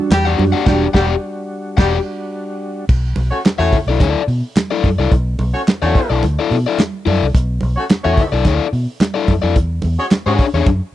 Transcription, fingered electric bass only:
0.11 0.36 E2 loud
0.39 0.52 F#2 medium
0.67 0.86 E1 loud
0.94 1.14 E1 loud
1.78 1.97 E1 loud
2.89 3.14 B1 loud
3.17 3.30 B1 loud
3.59 3.71 E2 medium
3.87 3.99 B1 medium
4.01 4.14 D2 medium
4.28 4.41 B2 loud
4.84 4.97 F#2 medium
4.98 5.10 C2 loud
5.12 5.36 B1 loud
5.39 5.52 B1 loud
5.82 5.94 E2 medium
6.10 6.21 B1 medium
6.23 6.36 D2 medium
6.51 6.64 B2 loud
7.07 7.19 F#2 medium
7.22 7.33 C2 medium
7.35 7.59 B1 loud
7.63 7.75 B1 medium
8.05 8.16 E2 loud
8.32 8.44 B1 medium
8.45 8.58 D2 loud
8.73 8.86 B2 medium
9.28 9.41 F#2 medium
9.43 9.56 F2 medium
9.56 9.80 E2 loud
9.84 9.97 E2 medium
10.26 10.38 G#2 medium
10.54 10.65 E2 medium
10.67 10.80 F#2 medium

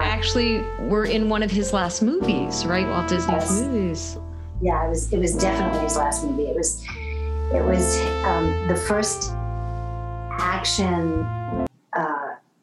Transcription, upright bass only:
0.00 1.79 F1 medium
1.82 muted upright bass stroke soft
2.21 4.51 E1 medium
4.55 6.84 A1 medium
6.90 8.40 D2 medium
8.44 8.80 E2 medium
8.83 9.19 C2 medium
9.23 10.73 A1 medium
10.77 11.13 F2 soft
11.15 11.51 A2 medium
11.54 11.67 D2 medium

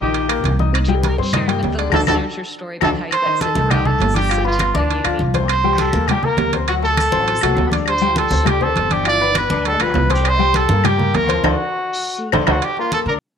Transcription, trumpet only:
0.00 0.55 G4 medium
1.94 2.01 A4 medium
2.08 2.15 A4 medium
2.82 2.89 A4 medium
3.12 3.43 C5 loud
3.41 3.72 A4 medium
3.71 3.88 G4 medium
3.86 4.16 A4 loud
4.16 4.44 G4 medium
4.46 4.78 F4 medium
4.76 5.20 D4 medium
5.49 5.77 C5 medium
5.80 6.09 A4 medium
6.08 6.26 G4 medium
6.24 6.54 A#4 medium
6.68 6.75 F#4 medium
6.83 7.68 A4 loud
7.88 8.20 C5 loud
8.18 8.50 A4 medium
8.48 8.64 G4 medium
8.63 8.94 A4 loud
8.92 9.06 G4 medium
9.08 9.34 D5 loud
9.38 9.68 B4 loud
9.67 9.84 A4 loud
9.82 10.13 B4 loud
10.12 10.30 G4 medium
10.28 10.58 C5 loud
10.56 10.87 A4 medium
10.86 11.17 G4 loud
11.15 11.44 A#4 medium
11.45 12.29 F#4 medium
12.48 12.66 F#4 medium
12.64 12.78 G4 loud
12.79 12.92 F4 medium
12.93 13.00 A4 medium
13.07 13.14 A#4 medium

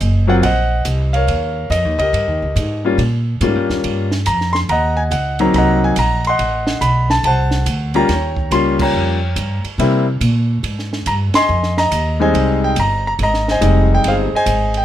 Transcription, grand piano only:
0.00 0.26 C5 medium
0.00 0.26 D#5 medium
0.00 0.33 G#5 medium
0.27 0.41 F#3 medium
0.27 0.41 A#3 medium
0.27 0.41 C4 medium
0.27 0.42 F4 medium
0.27 0.34 F#5 medium
0.43 1.25 C5 medium
0.43 1.25 D#5 medium
0.43 0.83 F#5 medium
1.13 1.95 A#4 medium
1.13 1.96 C#5 medium
1.13 1.73 F5 medium
1.71 1.97 D#5 medium
1.99 2.81 G4 soft
1.99 2.81 A#4 medium
1.99 2.80 D#5 medium
2.85 2.98 G3 medium
2.85 2.98 A#3 medium
2.85 2.98 C#4 medium
2.85 2.98 F4 medium
3.41 4.06 G3 medium
3.41 4.07 A#3 medium
3.41 4.06 C#4 medium
3.41 4.07 F4 medium
4.27 4.55 A#5 medium
4.53 4.58 C6 medium
4.69 5.52 D#5 medium
4.69 5.10 F#5 medium
4.69 4.98 A#5 medium
4.97 5.02 G#5 medium
5.12 5.38 F#5 medium
5.40 5.94 F#3 medium
5.40 5.94 A#3 medium
5.40 5.94 C4 medium
5.40 5.94 D#4 medium
5.40 5.54 A#5 medium
5.56 6.28 D#5 medium
5.56 6.28 F#5 medium
5.56 5.81 A#5 medium
5.84 5.97 G#5 medium
5.99 6.24 A#5 medium
6.27 7.08 D#5 medium
6.27 7.08 F#5 medium
6.27 6.85 C6 medium
6.81 7.10 B5 medium
7.10 7.24 A5 medium
7.25 8.06 C5 medium
7.25 8.07 F#5 medium
7.25 7.64 A5 medium
7.95 8.08 G3 medium
7.95 8.08 A#3 medium
7.95 8.08 C#4 medium
7.95 8.08 F4 medium
7.95 8.76 C#5 medium
7.95 8.76 G5 medium
7.95 8.54 A#5 medium
8.52 9.16 G3 medium
8.52 9.16 A#3 medium
8.52 9.16 C#4 medium
8.52 9.17 F4 medium
8.52 8.81 C6 medium
8.81 9.61 C#5 medium
8.81 9.61 G5 medium
8.81 9.61 A#5 medium
9.79 10.04 G3 medium
9.79 10.04 A#3 medium
9.79 10.04 C4 medium
9.79 10.04 E4 medium
11.07 11.14 A#5 medium
11.35 11.78 D#5 medium
11.35 12.16 G#5 medium
11.35 11.74 C6 loud
11.78 12.20 D#5 medium
11.78 12.17 A#5 loud
12.19 12.74 G3 medium
12.19 12.74 G#3 medium
12.19 12.74 C4 medium
12.19 12.74 D#4 medium
12.19 13.01 C5 medium
12.19 13.02 D#5 medium
12.19 12.60 G#5 medium
12.64 12.77 G5 medium
12.80 13.06 A#5 loud
13.07 13.12 A#5 medium
13.23 13.49 D#5 medium
13.23 13.47 A#5 medium
13.51 14.06 C5 medium
13.51 14.30 D#5 medium
13.51 13.89 G#5 medium
13.61 14.26 G3 medium
13.61 14.26 G#3 medium
13.61 14.26 C4 medium
13.61 14.26 D#4 medium
13.95 14.07 G5 medium
14.08 14.84 G#4 medium
14.08 14.35 C5 medium
14.08 14.14 F5 medium
14.35 14.84 C5 medium
14.35 14.84 D#5 medium
14.35 14.74 G#5 loud
14.77 14.84 G5 medium

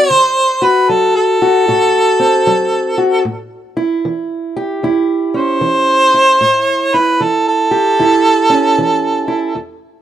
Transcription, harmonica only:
0.00 0.11 D5 loud
0.11 0.65 C5 loud
0.64 0.90 B4 medium
0.89 1.15 A4 medium
1.16 3.48 A4 loud
5.36 6.97 C5 loud
6.95 7.23 B4 medium
7.22 7.46 A4 medium
7.48 9.79 A4 loud

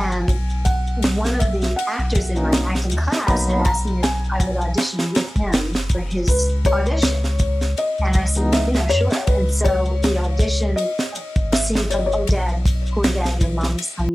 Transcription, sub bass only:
0.00 0.24 G#1 medium
0.28 1.75 B1 medium
1.98 2.92 B1 medium
2.90 3.08 D#2 medium
3.28 4.75 B1 medium
5.36 6.25 F#1 medium
6.28 7.75 C#2 loud
7.99 8.92 C#2 medium
8.90 9.09 F#2 medium
9.28 10.75 C#2 medium
11.36 12.25 G#1 medium
12.29 13.75 B1 medium
13.99 14.09 B1 medium

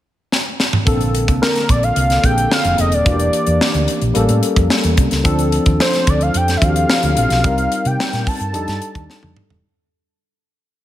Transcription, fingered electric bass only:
0.87 1.28 A#1 medium
1.28 1.39 C2 medium
1.69 1.91 A#1 medium
1.96 2.18 C2 medium
2.24 2.45 A#1 medium
2.65 2.76 F1 medium
2.79 2.92 F1 medium
2.92 3.03 D#1 medium
3.06 3.28 E1 loud
3.47 3.58 E2 medium
3.74 3.85 D2 medium
4.02 4.13 A#1 medium
4.16 4.26 A1 loud
4.29 4.40 A2 medium
4.56 4.67 F2 medium
4.84 4.95 E2 medium
4.98 5.09 C2 medium
5.12 5.22 C#2 medium
5.25 5.57 D2 loud
5.66 5.77 D#2 medium
6.07 6.29 D2 medium
6.35 6.56 F2 medium
6.62 6.83 D#2 medium
7.03 7.14 D2 medium
7.17 7.28 A#1 medium
7.31 7.44 B1 medium
7.44 7.66 C2 medium
7.86 7.96 C3 medium
8.13 8.24 A#2 medium
8.40 8.54 G2 medium
8.54 8.65 F2 loud
8.68 8.79 G2 medium
8.95 9.06 D#2 medium
9.23 9.34 F2 medium
9.50 9.61 E1 medium

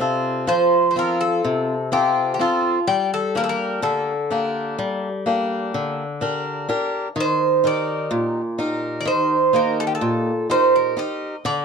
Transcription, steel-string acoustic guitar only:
0.00 0.45 C3 medium
0.00 0.77 C4 soft
0.00 0.77 F4 soft
0.00 0.77 A4 soft
0.47 1.41 F3 medium
0.96 1.73 C4 soft
0.96 1.73 F4 soft
0.96 1.73 A4 soft
1.44 2.37 C3 medium
1.92 2.39 C4 soft
1.92 2.39 F4 soft
1.92 2.39 A4 soft
2.39 2.78 C4 soft
2.39 2.78 F4 soft
2.39 2.78 A4 soft
2.87 3.80 G3 medium
3.35 4.12 A#3 soft
3.35 4.12 D4 soft
3.35 4.12 G4 soft
3.82 4.76 D3 medium
4.30 5.08 A#3 medium
4.30 5.07 D4 soft
4.30 5.08 G4 soft
4.79 5.71 G3 medium
5.26 6.03 A#3 medium
5.26 6.03 D4 soft
5.26 6.03 G4 soft
5.74 6.67 D3 medium
6.21 6.68 D4 soft
6.21 6.68 G4 soft
6.21 6.68 A#4 soft
6.69 7.07 D4 soft
6.69 7.07 G4 soft
6.69 7.08 A#4 medium
7.16 8.09 D#3 medium
7.64 8.40 D#4 soft
7.64 8.40 G4 soft
7.64 8.41 A#4 soft
8.11 9.04 A#2 medium
8.58 9.35 D#4 soft
8.58 9.35 G4 soft
8.58 9.36 A#4 soft
9.05 9.98 D#3 medium
9.53 10.30 A#3 soft
9.53 10.30 D#4 soft
9.53 10.30 G4 soft
10.01 10.93 A#2 medium
10.50 10.96 D#4 soft
10.50 10.95 G4 soft
10.50 10.97 A#4 soft
10.97 11.35 D#4 soft
10.97 11.34 G4 soft
10.97 11.35 A#4 medium
11.45 11.65 D3 medium

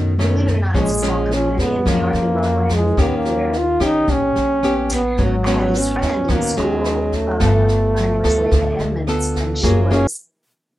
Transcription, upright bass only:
0.00 0.70 F#2 medium
0.74 1.53 A#1 medium
1.58 1.83 F2 medium
1.85 2.11 F2 medium
2.13 2.92 F2 medium
2.97 3.76 D#2 medium
3.80 4.06 A#1 medium
4.08 4.34 A#1 medium
4.36 5.15 A#1 medium
5.19 5.98 G#1 medium
6.02 6.28 D#2 medium
6.29 6.55 D#2 medium
6.57 7.37 D#2 medium
7.40 8.20 G1 medium
8.24 8.50 D2 medium
8.51 8.78 D2 medium
8.79 9.59 D2 medium
9.64 10.07 F#1 loud

